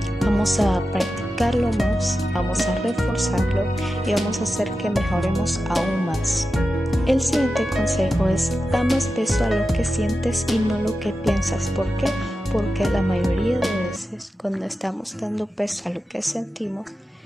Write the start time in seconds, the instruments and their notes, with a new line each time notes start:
Already playing: fingered electric bass G#1, steel-string acoustic guitar F#3 E4 A#4, grand piano F#3 C#4 C#5, tonewheel organ A#4 E5 F#5 C#6
0.02 steel-string acoustic guitar C#4
0.21 fingered electric bass F#1, steel-string acoustic guitar F#3, grand piano F#3 A#4, kick, closed hi-hat
0.41 steel-string acoustic guitar C#4
0.60 grand piano C#4, steel-string acoustic guitar E4, kick, closed hi-hat
0.80 steel-string acoustic guitar A#4
1.00 grand piano F#3 C#5, steel-string acoustic guitar C#4, snare, closed hi-hat
1.20 steel-string acoustic guitar E4
1.40 fingered electric bass E1, grand piano C#4, steel-string acoustic guitar A#4, closed hi-hat
1.60 steel-string acoustic guitar C#4
1.79 fingered electric bass F#1, grand piano F#3 D#5, steel-string acoustic guitar F#3, tonewheel organ B3 A#5 D#6, kick, closed hi-hat
1.99 steel-string acoustic guitar B3
2.18 grand piano D#4, steel-string acoustic guitar D#4, closed hi-hat
2.38 fingered electric bass G#1, steel-string acoustic guitar A#4
2.57 grand piano F#3 D#5, steel-string acoustic guitar B3, snare, closed hi-hat
2.78 steel-string acoustic guitar D#4
2.97 fingered electric bass A#1, grand piano D#4 A#4, kick, closed hi-hat
3.18 steel-string acoustic guitar B3
3.37 fingered electric bass F#1, grand piano F#3 B4, steel-string acoustic guitar F#3, kick, closed hi-hat
3.57 steel-string acoustic guitar B3
3.77 steel-string acoustic guitar D#4, grand piano D#4, closed hi-hat
3.96 steel-string acoustic guitar A#4
4.16 grand piano F#3, steel-string acoustic guitar B3, snare, closed hi-hat
4.36 steel-string acoustic guitar D#4
4.56 grand piano D#4, steel-string acoustic guitar A#4, closed hi-hat
4.76 steel-string acoustic guitar B3
4.95 fingered electric bass E1, grand piano E3 C#5, steel-string acoustic guitar E3, tonewheel organ C#5 G#5, kick, closed hi-hat
5.15 steel-string acoustic guitar E4
5.35 grand piano B3, steel-string acoustic guitar B4, closed hi-hat
5.55 fingered electric bass G#1, steel-string acoustic guitar G#4
5.74 steel-string acoustic guitar B3, grand piano C#4 C#5, snare, closed hi-hat
6.13 fingered electric bass G#1, grand piano G#4, steel-string acoustic guitar G#4, closed hi-hat
6.34 steel-string acoustic guitar E4
6.53 fingered electric bass E1, steel-string acoustic guitar E3, grand piano C#4 A#4, kick, closed hi-hat
6.74 steel-string acoustic guitar E4
6.92 grand piano B3, kick, closed hi-hat
7.13 steel-string acoustic guitar G#4
7.32 steel-string acoustic guitar B3, grand piano G#4 B4, snare, closed hi-hat
7.53 steel-string acoustic guitar B4, grand piano C#5
7.71 fingered electric bass F#1, grand piano C#4, steel-string acoustic guitar G#4, closed hi-hat
7.76 grand piano D#5
7.92 steel-string acoustic guitar E4
8.11 fingered electric bass E1, grand piano E3, steel-string acoustic guitar E3, tonewheel organ C#5 G#5, kick, closed hi-hat
8.31 steel-string acoustic guitar E4
8.50 grand piano B3, steel-string acoustic guitar B4, closed hi-hat
8.70 fingered electric bass F#1, steel-string acoustic guitar G#4, grand piano C#5
8.90 steel-string acoustic guitar B3, grand piano E4, snare, closed hi-hat
9.11 steel-string acoustic guitar B4
9.29 fingered electric bass G#1, steel-string acoustic guitar G#4, grand piano G#4 B4, kick, closed hi-hat
9.50 steel-string acoustic guitar E4, grand piano D#5
9.69 fingered electric bass E1, steel-string acoustic guitar E3, grand piano E4, kick, closed hi-hat
9.89 steel-string acoustic guitar E4
10.07 grand piano B3, steel-string acoustic guitar B4, closed hi-hat
10.29 steel-string acoustic guitar G#4
10.47 steel-string acoustic guitar B3, grand piano G#4, snare, closed hi-hat
10.68 steel-string acoustic guitar B4
10.87 grand piano E4, steel-string acoustic guitar G#4, closed hi-hat
11.07 steel-string acoustic guitar E4
11.26 fingered electric bass F#1, grand piano F#3 C#5, steel-string acoustic guitar F#3, tonewheel organ F#5 A#5, kick, closed hi-hat
11.47 steel-string acoustic guitar E4
11.65 grand piano C#4, steel-string acoustic guitar A#4, closed hi-hat
11.85 fingered electric bass G#1, steel-string acoustic guitar C#5
12.05 grand piano F#3 C#5, steel-string acoustic guitar C#4, snare, closed hi-hat
12.26 steel-string acoustic guitar A#4
12.44 fingered electric bass G#1, grand piano C#4, steel-string acoustic guitar C#5, closed hi-hat
12.65 steel-string acoustic guitar E4
12.84 fingered electric bass F#1, grand piano F#3 A#4, steel-string acoustic guitar F#3, kick, closed hi-hat
13.05 steel-string acoustic guitar E4
13.23 grand piano C#4, steel-string acoustic guitar A#4, kick, closed hi-hat
13.44 steel-string acoustic guitar C#5
13.62 grand piano F#3 C#5, steel-string acoustic guitar C#4, snare, closed hi-hat
13.84 steel-string acoustic guitar A#4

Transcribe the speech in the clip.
Vamos a practicarlo más, vamos a reforzarlo y vamos a hacer que mejoremos aún más. El siguiente consejo es da más peso a lo que sientes y no lo que piensas. ¿Por qué? Porque la mayoría de veces cuando estamos dando peso a lo que sentimos,